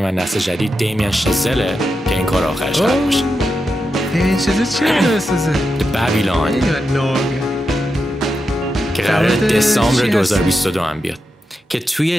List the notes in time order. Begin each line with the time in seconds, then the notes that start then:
0.19 snare
0.33 snare
0.59 high tom
0.72 mid tom
0.99 floor tom
1.13 floor tom
1.25 F#1 C#4 F#4 A#4, kick, snare, closed hi-hat
1.52 C#4 F#4 G#4, kick, closed hi-hat
1.67 A#1, snare
1.77 C#4 F#4 A#4 C#5, snare, closed hi-hat
2.04 G#1 C#4 F#4 A#4, kick, closed hi-hat
2.20 C#4 F#4 A#4 C#5
2.32 F#1 C#4 F#4 A#4, kick, snare, closed hi-hat
2.58 A#1 C#4 F#4 A#4, closed hi-hat
2.84 F1 C#4 F#4 A#4, snare, closed hi-hat
2.89 A#4 C#5
3.12 F1 C#4 F#4 G#4, closed hi-hat
3.38 F#1 C#4 F#4 A#4, kick, snare, closed hi-hat
3.66 C#4 F#4 A#4, kick, closed hi-hat
3.81 F#1
3.92 C#4 F#4 G#4 A#4 C#5, snare, closed hi-hat
4.18 A#1 C#4 F#4 A#4, kick, closed hi-hat
4.34 C#4 F#4 A#4 C#5
4.46 G#1 C#4 F#4 A#4, kick, snare, closed hi-hat
4.73 C#4 F#4 A#4, closed hi-hat
4.87 A#1
5.00 C#4 F#4 A#4 C#5, snare, closed hi-hat
5.27 B1 C#4 F#4 A#4, closed hi-hat
5.53 C#2 C#4 F4 G#4, kick, snare, closed hi-hat, tambourine
5.81 C#4 F4 G#4, kick, closed hi-hat, tambourine
5.95 F2, snare
6.06 C#4 F4 G#4 B4 C#5, snare, clap, closed hi-hat, tambourine
6.32 D#2 C#4 F4 G#4, kick, closed hi-hat, tambourine
6.47 C#4 F4 G#4 C#5
6.59 C#2 C#4 F4 B4, kick, snare, closed hi-hat, tambourine
6.88 F2 C#4 F4 G#4, closed hi-hat, tambourine
7.14 B1 C#4 F4 G#4 C#5, snare, clap, closed hi-hat, tambourine
7.40 B1 C#4 F4 G#4, closed hi-hat, tambourine
7.67 C#2 C#4 F4 B4, kick, snare, closed hi-hat
7.94 C#4 F4 G#4, kick, closed hi-hat, tambourine
8.09 C#2
8.21 C#4 F4 G#4 C#5, snare, clap, closed hi-hat, tambourine
8.48 F2 C#4 F4 G#4, kick, closed hi-hat, tambourine
8.62 C#4 F4 G#4 C#5
8.75 D#2 C#4 F4 G#4, kick, snare, closed hi-hat, tambourine
8.89 F2
9.01 C#4 F4 G#4, closed hi-hat, tambourine
9.15 C#2
9.28 C#2 C#4 F4 G#4 B4 C#5, snare, clap, closed hi-hat, tambourine
9.55 F1 C#4 F4 G#4, closed hi-hat, tambourine
9.81 F#1 C#4 F#4 A#4 C#5, kick, snare, tambourine
10.35 F#1 C#4 F#4 A#4 C#5, kick, crash, tambourine